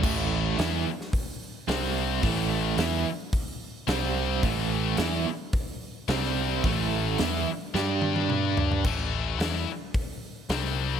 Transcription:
0.03 A1 A2 E3 A3, kick, crash
0.59 E2 E3 B3 E4, snare, open hi-hat
1.01 snare
1.13 kick, open hi-hat
1.68 C2 C3 G3 C4, snare, open hi-hat
1.84 snare
2.23 A1 A2 E3 A3, kick, open hi-hat
2.77 E2 E3 B3 E4, snare, open hi-hat
3.33 kick, open hi-hat
3.87 C2 C3 G3 C4, snare, open hi-hat
4.43 A1 A2 E3 A3, kick, open hi-hat
4.97 E2 E3 B3 E4, snare, open hi-hat
5.53 kick, open hi-hat
6.08 C2 C3 G3 C4, snare, open hi-hat
6.24 snare
6.64 A1 A2 E3 A3, kick, open hi-hat
7.18 E2 E3 B3 E4, snare, open hi-hat
7.74 G2 G3 D4 G4, snare
8.02 high tom
8.16 high tom
8.30 mid tom
8.57 floor tom
8.72 floor tom
8.85 A1 A2 E3 A3, kick, crash
9.39 E2 E3 B3 E4, snare, open hi-hat
9.94 kick, open hi-hat
10.49 C2 C3 G3 C4, snare, open hi-hat
10.64 snare

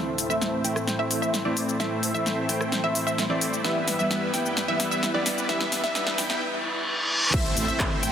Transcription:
Already playing: A2 E3 A3 C4 E4 C5 E5, riser
0.18 open hi-hat, shaker
0.29 E3 A3 C4 E4 C5 E5, shaker
0.41 snare, shaker
0.64 E3 A3 C4 E4 C5 G5, open hi-hat, shaker
0.76 cross-stick, shaker
0.88 snare, shaker
0.99 E3 A3 C4 E4 C5 E5
1.11 open hi-hat, shaker
1.22 A3 C4 E4 C5 E5, shaker
1.34 snare, shaker
1.45 E3 A3 C4 E4 C5 D5
1.57 open hi-hat, shaker
1.69 shaker
1.79 E3 A3 C4 E4 C5 E5, snare, shaker
2.03 open hi-hat, shaker
2.14 E3 A3 C4 E4 C5 E5, shaker
2.26 snare, shaker
2.49 E3 A3 C4 E4 C5 G5, open hi-hat, shaker
2.61 cross-stick, shaker
2.72 snare, shaker
2.83 E3 A3 C4 E4 C5 E5
2.95 open hi-hat, shaker
3.07 A3 C4 E4 C5 E5, shaker
3.18 snare, shaker
3.29 E3 A3 C4 E4 C5 D5
3.41 open hi-hat, shaker
3.53 shaker
3.64 G2 E3 G3 B3 E4 B4 E5, snare, shaker
3.88 snare, open hi-hat, shaker
3.99 E3 G3 B3 E4 B4 E5, shaker
4.11 snare, shaker
4.33 E3 G3 B3 E4 B4 G5, snare, open hi-hat, shaker
4.46 shaker
4.57 snare, shaker
4.68 E3 G3 B3 E4 B4 E5
4.80 snare, open hi-hat, shaker
4.91 G3 B3 E4 B4 E5, shaker
5.03 snare, shaker
5.14 E3 G3 B3 E4 B4 D5
5.26 snare, open hi-hat, shaker
5.38 shaker
5.48 E3 G3 B3 E4 B4 E5, snare, shaker
5.61 snare
5.72 snare, open hi-hat, shaker
5.83 E3 G3 B3 E4 B4 E5, snare, shaker
5.95 snare, shaker
6.07 snare
6.18 E3 G3 B3 E4 B4 G5, snare, open hi-hat, shaker
6.30 snare, shaker
6.41 reverse cymbal
7.34 E3 A3 C4 E4 C5 E5, kick, crash, impact, shaker
7.46 shaker
7.57 A1, open hi-hat, shaker
7.68 A3 C4 E4 C5 E5, shaker
7.80 kick, clap, shaker
8.03 A1 A3 C4 E4 C5 G5, open hi-hat, shaker

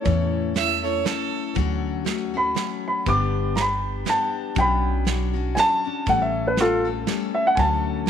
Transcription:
0.04 E2 A2 E3 A3 C#4 E4 A4 C#5, kick, closed hi-hat
0.54 A3 C#4 E4 A4 E5, snare, closed hi-hat
0.83 A3 C#4 E4 A4 C#5
1.04 A3 C#4 E4 A4, snare, closed hi-hat
1.55 D2 D3 F#3 A3 C#4 F#4, kick, closed hi-hat
2.05 F#3 A3 C#4 F#4, snare, closed hi-hat
2.34 A3 C#4 F#4 B5
2.55 F#3 A3 C#4 F#4, snare, closed hi-hat
2.88 B5
3.06 G1 G2 D3 G3 B3 D4 G4 D6, kick, closed hi-hat
3.55 G3 B3 D4 G4 A#5, snare, closed hi-hat
3.61 B5
4.05 G3 B3 D4 G4, snare, closed hi-hat
4.09 A5
4.55 B1 B2 F#3 C#4 D4 G5, kick, closed hi-hat
4.60 B5
5.05 F#3 C#4 D4 F#4, snare, closed hi-hat
5.34 C#4 D4 F#4
5.55 F#3 C#4 D4 F#4 G#5, snare, closed hi-hat
5.59 A5
5.84 C#4 D4 F#4
6.06 A1 A2 E3 G3 A3 C#4 A4 F#5, kick, closed hi-hat
6.22 E5
6.47 B4
6.57 G3 A3 C#4 F4 A4, snare, closed hi-hat
6.61 A4
6.85 G3 A3 C#4 A4
7.07 G3 A3 C#4 A4, snare, closed hi-hat
7.35 E5
7.47 F#5
7.55 D2 D3 F#3 A3 C#4 A4 G#5, kick, closed hi-hat
7.59 A5
8.06 F#3

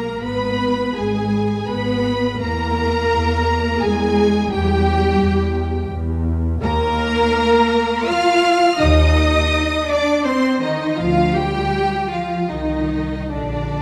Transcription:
Already playing: B1 A#3 A#4 A#5
0.22 G#1 B3 B4 B5
0.96 G#1 G#3 G#4 G#5
1.68 G#1 B3 B4 B5
2.40 E2 A#3 A#4 A#5
3.12 E2
3.82 E2 G#3 G#4 G#5
4.51 E2 G3 G4 G5
5.20 E2
5.91 E2
6.61 D#2 A#3 A#4 A#5
8.07 F4 F5 F6
8.79 D#2 D#4 D#5 D#6
9.87 D4 D5 D6
10.24 C4 C5 C6
10.61 D#3 D#4 D#5
10.97 D2 F3 F4 F5
11.35 G3 G4 G5
12.10 F3 F4 F5
12.49 C2 D#3 D#4 D#5
13.30 A#1 D3 D4 D5

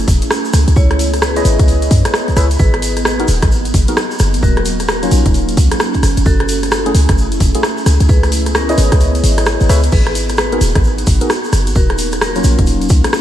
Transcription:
Already playing: A3 C#4 E4 G#4
0.08 E1, kick, open hi-hat, shaker
0.22 closed hi-hat, shaker
0.31 cross-stick, shaker
0.45 shaker
0.53 C#2 B3 G#4 D#5, cross-stick, open hi-hat, shaker
0.68 C#2, closed hi-hat, shaker
0.76 C#2 E4 C#5, kick, shaker
0.91 cross-stick, closed hi-hat
0.99 open hi-hat, shaker
1.14 cross-stick, closed hi-hat, shaker
1.22 G#4 B4, cross-stick, shaker
1.36 E4 G#4 B4 C#5 D#5, closed hi-hat, shaker
1.45 G#1, open hi-hat, shaker
1.59 C#2, kick, closed hi-hat, shaker
1.68 open hi-hat, shaker
1.82 closed hi-hat, shaker
1.91 F#2, kick, open hi-hat, shaker
2.05 cross-stick, closed hi-hat, shaker
2.14 cross-stick, shaker
2.28 kick, closed hi-hat, shaker
2.36 C#2 E4 G#4 B4 C#5 E5, cross-stick, open hi-hat, shaker
2.51 closed hi-hat, shaker
2.59 G#1 F#3 A#3 G#4 B4, kick, shaker
2.74 cross-stick, closed hi-hat
2.82 open hi-hat, shaker
2.97 cross-stick, closed hi-hat, shaker
3.05 G#4 B4, cross-stick, shaker
3.20 B3 D#4 F#4 G#4 A#4, closed hi-hat
3.28 D#1, open hi-hat, shaker
3.42 G#1, kick, cross-stick, closed hi-hat, shaker
3.52 shaker
3.65 closed hi-hat, shaker
3.74 F#1, kick, open hi-hat, shaker
3.87 B3 D#4 F#4 G#4 A#4, closed hi-hat, shaker
3.97 cross-stick, shaker
4.11 shaker
4.19 F#1, cross-stick, open hi-hat, shaker
4.34 G#1, closed hi-hat, shaker
4.43 D#1 C#4 F4 F#4 A#4, kick, shaker
4.57 cross-stick, closed hi-hat
4.65 open hi-hat, shaker
4.80 cross-stick, closed hi-hat, shaker
4.88 F#4 A#4, cross-stick, shaker
5.03 F#3 A#3 C#4 D#4 F4, closed hi-hat, shaker
5.11 A#1, open hi-hat, shaker
5.25 D#1, kick, closed hi-hat, shaker
5.34 open hi-hat, shaker
5.49 closed hi-hat, shaker
5.57 C#2, kick, open hi-hat, shaker
5.71 cross-stick, closed hi-hat, shaker
5.80 cross-stick, shaker
5.94 kick, closed hi-hat, shaker
6.03 F#1 A3 E4 G#4, cross-stick, open hi-hat, shaker
6.17 F#1, closed hi-hat, shaker
6.26 F#1 F#4 A4, kick, shaker
6.40 cross-stick, closed hi-hat
6.49 open hi-hat, shaker
6.63 cross-stick, closed hi-hat, shaker
6.71 F#4 A4, cross-stick, shaker
6.86 A3 C#4 E4 F#4 G#4, closed hi-hat
6.95 C#2, open hi-hat, shaker
7.09 F#1, kick, cross-stick, closed hi-hat, shaker
7.18 shaker
7.32 closed hi-hat, shaker
7.40 E1, kick, open hi-hat, shaker
7.55 A3 C#4 E4 F#4 G#4, closed hi-hat, shaker
7.63 cross-stick, shaker
7.78 shaker
7.86 C#2 B3 D#5, cross-stick, open hi-hat, shaker
8.00 C#2, closed hi-hat, shaker
8.09 C#2 G#4 B4, kick, shaker
8.23 cross-stick, closed hi-hat, shaker
8.32 open hi-hat, shaker
8.46 cross-stick, closed hi-hat, shaker
8.55 C#4 A#4, cross-stick, shaker
8.69 E4 G#4 B4 C#5 D#5, closed hi-hat, shaker
8.78 G#1, open hi-hat, shaker
8.92 C#2, kick, cross-stick, closed hi-hat, shaker
9.00 open hi-hat, shaker
9.15 closed hi-hat, shaker
9.24 G#1, open hi-hat, shaker
9.38 cross-stick, closed hi-hat, shaker
9.46 cross-stick, shaker
9.61 G#1, closed hi-hat, shaker
9.69 C#2 E4 G#4 B4 C#5 E5, cross-stick, open hi-hat, shaker
9.83 closed hi-hat, shaker
9.92 G#1 A#3 D#4 F#4 G#4 B4, kick, crash, shaker
10.07 cross-stick, closed hi-hat
10.15 open hi-hat, shaker
10.29 cross-stick, closed hi-hat, shaker
10.37 G#4 B4, cross-stick, shaker
10.52 B3 D#4 F#4 G#4 A#4, closed hi-hat
10.61 D#1, open hi-hat, shaker
10.75 G#1, kick, cross-stick, closed hi-hat, shaker
10.84 shaker
10.98 closed hi-hat, shaker
11.07 F#1, kick, open hi-hat, shaker
11.21 B3 D#4 F#4 G#4 A#4, closed hi-hat, shaker
11.30 cross-stick, shaker
11.44 shaker
11.53 F#1, cross-stick, open hi-hat, shaker
11.67 G#1, closed hi-hat, shaker
11.75 D#1 F#3 A#3 C#4 F4 F#4 A#4, kick, shaker
11.90 cross-stick, closed hi-hat
11.98 open hi-hat, shaker
12.12 cross-stick, closed hi-hat, shaker
12.21 F#4 A#4, cross-stick, shaker
12.35 F#3 A#3 C#4 D#4 F4, closed hi-hat, shaker
12.44 A#1, open hi-hat, shaker
12.59 D#1, kick, closed hi-hat, shaker
12.66 open hi-hat, shaker
12.82 closed hi-hat, shaker
12.89 C#2, kick, open hi-hat, shaker
13.04 cross-stick, closed hi-hat, shaker
13.13 cross-stick, shaker

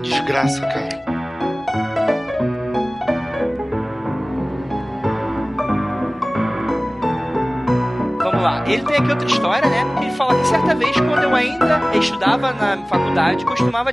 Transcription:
Already playing: B2
0.11 E3 D4 E4 G#5
0.37 F#5
0.43 C#3
0.63 E5
0.75 E3 C#4 A4
1.07 E2
1.40 E3 C#4 F#4 G#5
1.68 F#5
1.73 A2
1.96 E5
2.08 E3 C#4 A4 D5
2.28 C#5
2.34 D#5
2.40 B2
2.74 A3 B3 F#4 G#5
3.01 F#5
3.07 E2 D5
3.34 C#5
3.40 G#3 B3 E4 B4
3.59 G#4
3.72 A2 A4
4.05 G#1 G#2
4.38 F#1 F#2
4.70 G#1 G#2 G#4 G#5
5.04 A1 A2 A4 A5
5.36 A3 C#4 E4
5.59 D5 D6
5.68 G#1 G#2
6.00 B3 E4
6.22 C#5 C#6
6.35 A1 A2
6.68 A3 C#4 E4 B4 B5
7.02 E2 E3 A4 A5
7.34 C2 C3 A4 A5
7.67 B1 B2 B4 B5
7.99 F#3 A3 D4
8.20 E5 E6
8.33 A#1 A#2
8.66 F#3 A#3 C#4
8.86 D5 D6
8.98 B1 B2
9.31 F#3 A3 D4 C#5 C#6
9.64 F#1 F#2 B4 B5
9.96 F#3 A3 D4 F#4 F#5
10.30 F#1 F#2 B4 B5
10.50 A4 A5
10.63 F#3 B3 D#4
10.84 C#5 C#6
10.95 B1 B2 D#5 D#6
11.16 F#5 F#6
11.29 A3 B3 D#4
11.61 E2 E3 E5 E6
11.82 B4 B5
11.94 G#3 B3 E4
12.26 C#2 C#3
12.60 G#3 C#4 F4 G#4 G#5
12.93 F#1 F#2 A#4 A#5
13.26 F#3 C#4 E4
13.47 C#5 C#6
13.59 B1 B2 B4 B5

